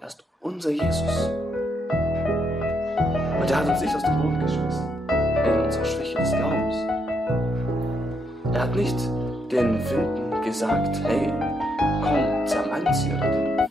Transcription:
grand piano
0.79 E1 E2 E5
1.08 D#5
1.16 G#3 B3 G#4 C#5
1.53 B4
1.90 E1 E2 E5
2.25 G#3 B3 G#4 D#5
2.61 E5
2.97 E1 E2 F#5
3.15 D#5
3.32 F#3 C#4 A4 E5
3.69 F#5
3.86 G#5
4.04 D#1 D#2 F#5
4.41 F#3 B3 A4
5.09 D1 D2 E5
5.36 D5
5.44 B3 E4 G#4 C#5
5.80 B4
6.16 C#1 C#2 E5
6.33 D#5
6.51 A3 E4 A4 E5
6.89 F#5
7.08 E5
7.27 B1 B2 B4
7.67 B3 E4 G#4
8.44 B1 B2
8.83 B3 D#4 F#4
9.57 F#1 F#2 D#5
9.86 C#5
9.94 A3 D#4 F#4 B4
10.32 A4
10.69 G1 G2 F5
11.05 A#3 C#4 D#4 D#5
11.41 G5
11.60 A#5
11.79 G#1 G#2 G#5
12.06 F#5
12.14 G#3 C4 D#4 E5
12.51 D#5
12.86 C#1 C#2 F#5
13.22 G#3 C#4 E4 E5
13.58 F#5

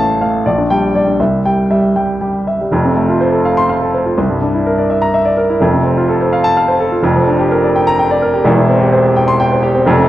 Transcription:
grand piano
Already playing: A1 A3 F5 A5
0.21 A3 F5
0.46 A#1 D5
0.58 D4
0.70 G3 G5
0.95 G3 D5
1.07 D4
1.20 C2 E5
1.45 G3 G5
1.71 G3 E5
1.96 G3 G5
2.21 G3 G4
2.47 E5
2.61 G3
2.72 F1 F2
2.85 C3
2.97 A3
3.09 F4
3.21 C5
3.32 A4
3.45 F5
3.57 C6
3.69 F5
3.81 A4
3.94 C5
4.06 F4
4.18 C2
4.30 G2
4.42 D4
4.54 E4
4.66 A#4
4.78 D5
4.90 E5
5.02 A#5
5.14 E5
5.25 D5
5.37 A#4
5.49 E4
5.60 F1 F2
5.73 C3
5.85 C4
5.97 F4
6.09 A4
6.21 C5
6.33 F5
6.44 A5
6.57 F5
6.68 C5
6.80 A4
6.92 F4
7.03 F1 F2
7.16 F3
7.28 D4
7.39 G4
7.51 A#4
7.63 D5
7.76 G5
7.87 A#5
7.99 G5
8.11 D5
8.22 A#4
8.34 G4
8.44 E1 E2
8.58 E3
8.69 C4
8.81 G4
8.92 C5
9.05 G4
9.16 G5
9.28 C6
9.40 G5
9.52 C5
9.63 G4
9.75 C4
9.86 F1 F2
9.99 C3

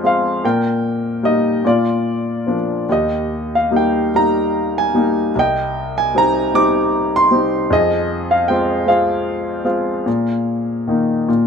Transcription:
grand piano
Already playing: F2 G#3 C4 F4 G#4 F5 G5 G#5 C6
0.04 G#3 C4 F4 F5
0.44 A#2 A#4 G5
1.23 G3 A#3 D#4 D#5
1.65 A#2 F4 D5
2.47 F3 A#3 D4
2.89 D#2 G4 D#5
3.55 F5
3.71 G3 A#3 D#4
3.76 G5
4.15 G3 A#3 D#4 A#5
4.78 G#5
4.94 G3 A#3 D#4
5.35 C2 D#5 G5
5.98 G#5
6.15 G3 C4 D#4 A#5
6.54 G3 C4 D#4 D6
7.16 C6
7.31 G3 C4 D#4
7.70 F2 G#4 D#5
8.31 F5
8.48 G#3 C4 F4 G5
8.87 G#3 C4 F4 G#4 F5
9.64 G#3 C4 F4
10.06 A#2
10.88 D#3 A#3 D#4
11.28 A#2

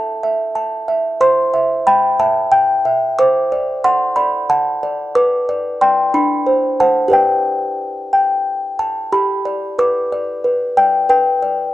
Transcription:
music box
Already playing: A4 E5 A5
0.23 E5
0.55 A5
0.88 E5
1.21 C5 C6
1.54 E5
1.87 G5 B5
2.20 E5 A5
2.52 G5
2.85 E5
3.19 C5 D6
3.52 D5
3.84 F#5 C6
4.16 D5 B5
4.50 F#5 A5
4.83 D5
5.15 B4 D6
5.49 D5
5.81 D5 G5 C6
6.14 D4 B5
6.46 C5
6.80 C5 F#5 A5
7.08 G4 B4 D5
7.13 G5
8.13 G5
8.79 A5
9.12 G4 B5
9.45 D5
9.79 B4 D6
10.12 D5
10.44 B4
10.77 D5 G5
11.09 B4 G5
11.42 D5

